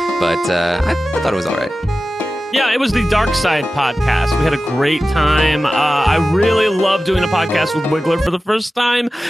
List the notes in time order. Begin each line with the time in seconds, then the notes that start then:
Already playing: F4
0.08 C#4 D#4 F4 G#4
0.44 C#4 D#4 F4 G#4
0.72 A#4
0.79 D#2 C5
1.05 C#5
1.13 C#4 D#4 G4 A#4
1.33 C#5
1.49 C#4 D#4 G4 A#4 C5
1.69 A#4
1.83 G#1
1.88 G#4
2.20 C4 D#4 G#4 A#4
2.56 C4 D#4 G#4 A#4
2.89 F1 G#4
3.26 C4 D#4 F4 G#4 C5
3.44 A#4
3.62 C4 D#4 F4 G#4
3.83 A#4
3.97 A#1 G#4
4.32 A#3 D4 F4 G#4
4.67 A#3 D4 F4 G4 G#4
4.87 F4
5.01 C2 G4
5.14 G4
5.26 G4
5.37 C4 E4 G4 A#4
5.54 C5
5.62 C#5
5.71 C4 E4 G4 A#4 C5
5.97 A#4
6.06 F2 G#4
6.33 A#4
6.43 C4 F4 G#4 C5
6.70 C#5
6.79 C4 F4 G#4 C5
7.14 G#2 G#4
7.49 D#4 F#4 G#4 C5
7.69 A#4
7.84 D#4 F#4 G#4 C5
8.03 C5
8.19 C#2 C#5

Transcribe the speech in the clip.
But uh, I, I thought it was all right. Yeah, it was the Dark Side podcast. We had a great time. Uh, I really loved doing a podcast with Wigler for the first time,